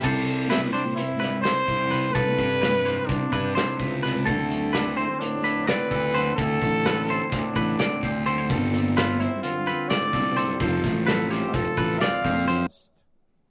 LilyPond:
<<
  \new Staff \with { instrumentName = "Clean electric guitar" } { \time 9/8 \key c \major \tempo 4. = 85 a'4 b'8 c''4 b'8 c''4 b'8 | a'4 b'8 c''4 b'8 c''4 b'8 | a'4 b'8 c''4 b'8 d''4 c''8 | a'4 b'8 c''4 b'8 d''4 c''8 |
a'4 b'8 c''4 b'8 d''4 c''8 | a'4 b'8 c''4 b'8 d''4 c''8 | }
  \new Staff \with { instrumentName = "Trumpet" } { \time 9/8 \key c \major r4 e'8 d'8 e'4 c''4. | b'2 d'2 r8 | r4 d'8 c'8 d'4 b'4. | a'2 d'2 r8 |
r4 f'8 e'8 f'4 d''4. | r4 a'8 g'8 a'4 f''4. | }
  \new Staff \with { instrumentName = "Clean electric guitar" } { \time 9/8 \key c \major << { <g e' g' c''>4 g8 g'4 g8 e'8 e'16 g'16 g'8 | g'4 e'8 g'4 e'16 g'16 e'8 b'8 b'8 | <a c' e' a'>4 c'8 e'4 e'8 c'8 a'8 a'8 | e'4 c'8 e'4 e'8 c'8 c''8 a'16 c''16 |
<c' f' a'>4 c'8 c'4 c'8 f'8 a'8 a'8 | c''4 c'8 f'4 f'8 c'8 c''8 c''8 | } \\ { c8 g8 r4 c2 c8 | c8 g4. c2 c8 | d8 a4. a,2 d8 | d8 a4. a,2 d8 |
g8 c'8 r4 d2 g8 | f8 a4. f2 f8 | } >> }
  \new Staff \with { instrumentName = "Fingered electric bass" } { \clef bass \time 9/8 \key c \major c,2 r4. c,4 | c,8 g,4. c,16 r16 g,8 r8 des,4 | d,2 r4. d,4 | d,8 a,,4. d,16 r16 a,,8 r8 d,4 |
g,,2 r4. c,4 | f,,8 a,,4. f,,16 r16 a,,8 r8 f,4 | }
  \new DrumStaff \with { instrumentName = "Drums" } \drummode { \time 9/8 <cymc bd>8 hh8 <hh sn>8 hh8 hh8 <hh sn>8 <hh sn>8 <hh bd>8 hh8 | <hh bd>8 <hh bd>8 <hh sn>8 <hh sn>8 <hh bd>8 <hh bd>8 <hh sn>8 <hh bd>8 <hh sn>8 | <hh bd>8 hh8 <hh sn>8 hh8 hh8 hh8 <hh sn>8 <hh bd>8 hh8 | <hh bd>8 <hh bd>8 <hh sn>8 hh8 <hh bd sn>8 <hh bd>8 <hh sn>8 <hh bd>8 hh8 |
<hh bd>8 hh8 <hh sn>8 hh8 hh8 hh8 <hh sn>8 <hh bd sn>8 hh8 | <hh bd>8 <hh bd sn>8 <hh sn>8 <hh sn>8 <hh bd>8 <hh bd>8 <hh sn>8 <hh bd>8 hh8 | }
>>